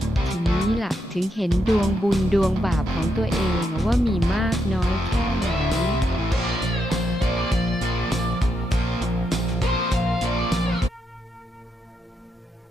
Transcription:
0.00 fingered electric bass D1, overdriven electric guitar D2 A2, closed hi-hat
0.16 fingered electric bass C2, overdriven electric guitar C3 G3, kick
0.31 muted fingered electric bass stroke, muted overdriven electric guitar stroke, closed hi-hat
0.46 fingered electric bass D2, overdriven electric guitar D3 A3, kick
0.61 fingered electric bass D1, overdriven electric guitar D2 A2, closed hi-hat
0.91 snare, closed hi-hat, tambourine
1.22 closed hi-hat
1.52 fingered electric bass D1, overdriven electric guitar D2 A2, kick, closed hi-hat
1.66 fingered electric bass D1, overdriven electric guitar D2 A2, snare
1.82 fingered electric bass D1, overdriven electric guitar D2 A2, closed hi-hat
1.96 muted overdriven electric guitar stroke, muted fingered electric bass stroke
2.12 fingered electric bass D1, overdriven electric guitar D2 A2, snare, closed hi-hat, tambourine
2.42 fingered electric bass D1, overdriven electric guitar D2 A2, closed hi-hat
2.56 fingered electric bass D1, overdriven electric guitar D2 A2
2.72 fingered electric bass D1, overdriven electric guitar D2 A2, kick, closed hi-hat
2.86 fingered electric bass F1, overdriven electric guitar F2 C3
3.01 fingered electric bass D1, overdriven electric guitar D2 A2, closed hi-hat
3.16 fingered electric bass D1, overdriven electric guitar D2 A2
3.31 fingered electric bass D1, overdriven electric guitar D2 A2 D3, snare, closed hi-hat, tambourine
3.61 muted fingered electric bass stroke, muted overdriven electric guitar stroke, closed hi-hat
3.77 fingered electric bass D1, overdriven electric guitar D2 A2, snare
3.92 kick, closed hi-hat
4.07 fingered electric bass D1, overdriven electric guitar D2 A2
4.22 fingered electric bass F1, overdriven electric guitar F2 C3, kick, closed hi-hat
4.37 fingered electric bass D1, overdriven electric guitar D2 A2
4.52 fingered electric bass D1, overdriven electric guitar D2 A2, snare, closed hi-hat, tambourine
4.82 fingered electric bass F1, overdriven electric guitar F2 C3 F3, kick, closed hi-hat
5.12 fingered electric bass D1, overdriven electric guitar D2 A2, kick, closed hi-hat
5.27 fingered electric bass F1, overdriven electric guitar F2 C3
5.42 fingered electric bass D1, overdriven electric guitar D2 A2 D3, lead electric guitar E5, closed hi-hat
5.71 fingered electric bass C2, overdriven electric guitar C3 G3 C4, snare, closed hi-hat, tambourine
6.02 fingered electric bass F1, overdriven electric guitar F2 C3, kick, closed hi-hat
6.17 fingered electric bass A1, overdriven electric guitar A2 E3
6.31 fingered electric bass A#1, steel-string acoustic guitar A#2 D3 A#3 C4 F4 C5, overdriven electric guitar A#2 F3 A#3, lead electric guitar D5, kick, crash
6.61 fingered electric bass A#1, overdriven electric guitar A#2 F3, snare, closed hi-hat
6.79 lead electric guitar C5
6.90 fingered electric bass A#1, overdriven electric guitar A#2 F3, steel-string acoustic guitar A#3 C4 F4 C5, lead electric guitar C5, snare, closed hi-hat, tambourine
7.21 fingered electric bass A#1, overdriven electric guitar A#2 F3 A#3, steel-string acoustic guitar A#3 C4 F4 C5, lead electric guitar D5, kick, closed hi-hat
7.51 fingered electric bass A#1, overdriven electric guitar A#2 F3, steel-string acoustic guitar A#2 D3 A#3 C4 F4 C5, kick, closed hi-hat
7.81 fingered electric bass A#1, overdriven electric guitar A#2 F3 A#3, closed hi-hat
8.10 fingered electric bass A#1, overdriven electric guitar A#2 F3, steel-string acoustic guitar A#3 C4 F4 C5, snare, closed hi-hat, tambourine
8.41 fingered electric bass A#1, overdriven electric guitar A#2 F3, steel-string acoustic guitar A#3 C4 F4 C5, kick, closed hi-hat
8.71 fingered electric bass A#1, steel-string acoustic guitar A#2 D3 A#3 C4 F4 C5, overdriven electric guitar A#2 F3 A#3, kick, closed hi-hat
9.01 fingered electric bass A#1, overdriven electric guitar A#2 F3, closed hi-hat
9.31 fingered electric bass A#1, overdriven electric guitar A#2 F3, steel-string acoustic guitar A#3 C4 F4 C5, snare, closed hi-hat, tambourine
9.47 snare
9.61 overdriven electric guitar A#2 F3 A#3, steel-string acoustic guitar A#3 C4 F4 C5, lead electric guitar C5, kick, closed hi-hat
9.91 fingered electric bass A#1, steel-string acoustic guitar A#2 D3 A#3 C4 F4 C5, overdriven electric guitar A#2 F3, lead electric guitar F5, kick, closed hi-hat
10.21 fingered electric bass A#1, overdriven electric guitar A#2 F3 A#3, lead electric guitar D5, closed hi-hat
10.51 fingered electric bass A#1, overdriven electric guitar A#2 F3, steel-string acoustic guitar A#3 C4 F4 C5, snare, closed hi-hat, tambourine
10.82 fingered electric bass A#1, overdriven electric guitar A#2 F3, steel-string acoustic guitar A#3 C4 F4 C5, kick, closed hi-hat

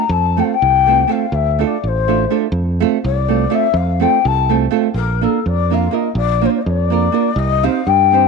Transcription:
Already playing: shakuhachi A#5
0.09 fingered electric bass F2, shakuhachi A5
0.37 nylon-string guitar A3 C4 F4 A4, shakuhachi G5
0.44 shakuhachi F5
0.54 shakuhachi G5
0.62 fingered electric bass C2
0.86 nylon-string guitar A3 C4 F4 A4
1.07 nylon-string guitar A3 C4 F4 A4, shakuhachi F5
1.32 fingered electric bass D2, shakuhachi E5
1.59 nylon-string guitar A3 D4 F4 A4
1.64 shakuhachi D5 D#5
1.84 fingered electric bass A1
1.88 shakuhachi C5
2.08 nylon-string guitar A3 D4 F4 A4
2.30 nylon-string guitar A3 D4 F4 A4
2.52 fingered electric bass F2
2.80 nylon-string guitar A3 C4 F4 A4
3.04 fingered electric bass C2, shakuhachi D5
3.28 nylon-string guitar A3 C4 F4 A4
3.50 nylon-string guitar A3 C4 F4 A4
3.54 shakuhachi E5
3.74 fingered electric bass F2, shakuhachi F5
4.00 nylon-string guitar A3 C4 F4 A4, shakuhachi G5
4.25 fingered electric bass C2, shakuhachi A5
4.49 nylon-string guitar A3 C4 F4 A4
4.71 nylon-string guitar A3 C4 F4 A4
4.94 fingered electric bass A#1, shakuhachi A#4
5.21 nylon-string guitar A#3 D4 F4 A#4, shakuhachi A4
5.46 fingered electric bass F2, shakuhachi D5
5.70 nylon-string guitar A#3 D4 F4 A#4, shakuhachi F5
5.91 nylon-string guitar A#3 D4 F4 A#4, shakuhachi D#5
6.15 fingered electric bass A#1, shakuhachi D5
6.41 nylon-string guitar A#3 D4 F4 A#4, shakuhachi C5
6.50 shakuhachi D5
6.57 shakuhachi C5
6.62 shakuhachi D#5
6.66 fingered electric bass F2, shakuhachi D5
6.90 nylon-string guitar A#3 D4 F4 A#4
7.12 nylon-string guitar A#3 D4 F4 A#4
7.36 fingered electric bass C2, shakuhachi D#5
7.63 nylon-string guitar C4 D#4 G4 C5, shakuhachi F5
7.87 fingered electric bass G2, shakuhachi G5
8.12 nylon-string guitar C4 D#4 G4 C5

